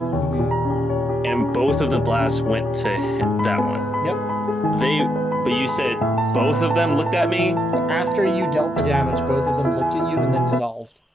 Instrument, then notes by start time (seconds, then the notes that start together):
grand piano
Already playing: E2 B2 B3 E4 B4 G#5
0.13 D#2 C#5
0.33 G4
0.39 A#2
0.51 A#5
0.65 C#4
0.70 G4
0.90 C#5
1.09 G4
1.27 A#5
1.40 C#4
1.48 G4
1.68 D#2 C#5
1.88 G4
1.93 A#2
2.07 A#5
2.20 C#4
2.25 G4
2.46 C#5
2.66 G4
2.84 A#5
2.97 C#4
3.03 G4
3.21 G#2 G#5
3.39 B5
3.58 B3 G#5
3.77 B4
3.94 B5
4.11 G#4
4.29 B5
4.48 G#4
4.63 D#3 G#5
4.81 B5
4.99 B3 G#5
5.16 B4
5.32 B5
5.51 G#4
5.69 B5
5.85 G#4
6.01 A2 E5
6.18 A5
6.36 B3 E5
6.53 B4
6.70 A5
6.89 E4
7.06 A5
7.22 E4
7.39 E3 E5
7.57 A5
7.73 B3 E5
7.90 B4
8.07 A5
8.25 E4
8.42 A5
8.58 E4
8.76 E2 E5
8.93 G#5
9.13 B3 E5
9.30 B4
9.46 G#5
9.65 E4
9.81 G#5
9.99 E4
10.16 B2 E5
10.36 G#5
10.52 B3 E5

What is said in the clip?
Mm-hmm. And both of the blasts went to that one. Yep. They. But you said both of them looked at me, after you dealt the damage, both of them looked at you and then dissolved.